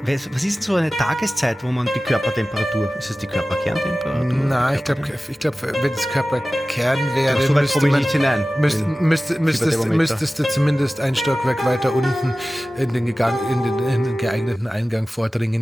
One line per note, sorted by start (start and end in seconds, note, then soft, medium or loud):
0.00 2.41 D2 soft
0.00 0.56 G2 medium
0.00 1.18 D3 medium
0.00 0.17 D4 medium
0.56 3.04 G2 soft
0.91 1.86 A#4 medium
1.18 1.79 D3 soft
1.79 3.65 D3 soft
1.86 2.06 C5 medium
2.07 2.23 D5 medium
2.23 2.56 C5 medium
2.42 4.89 D2 soft
2.56 3.33 D5 medium
3.04 5.51 G2 medium
3.33 3.49 C5 medium
3.51 3.75 C5 medium
3.65 4.28 D3 medium
3.75 4.97 D5 medium
4.28 6.13 D3 medium
4.90 7.38 D2 medium
5.52 8.00 G2 medium
5.74 5.97 C5 medium
5.97 6.44 A#4 medium
6.13 6.77 D3 medium
6.45 6.52 D5 soft
6.52 6.94 C5 medium
6.77 8.63 D3 medium
6.95 7.25 A#4 medium
7.27 7.34 D5 medium
7.35 7.69 C5 medium
7.39 9.87 D2 medium
7.69 8.03 A#4 medium
8.00 10.48 G2 medium
8.00 8.17 C5 medium
8.20 9.55 D5 medium
8.63 9.25 D3 medium
9.25 11.10 D3 medium
9.87 12.33 D2 medium
10.44 11.16 C5 medium
10.48 12.96 G2 medium
11.10 11.73 D3 medium
11.17 11.59 A#4 medium
11.58 12.03 G4 medium
11.73 13.58 D3 medium
12.03 13.26 F4 medium
12.34 14.56 D2 medium
12.96 14.56 G2 medium
13.27 14.56 G4 medium
13.58 14.20 D3 soft
14.20 14.56 D3 medium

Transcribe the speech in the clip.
Was ist denn so eine Tageszeit, wo man die Körpertemperatur, ist es die Körperkerntemperatur? Nein, ich glaube, ich glaub, wenn es Körperkern wäre, so müsste man, nicht hinein, müsste, müsste, müsstest, müsstest du zumindest ein Stockwerk weiter unten in den, Gegang, in den, in den geeigneten Eingang vordringen.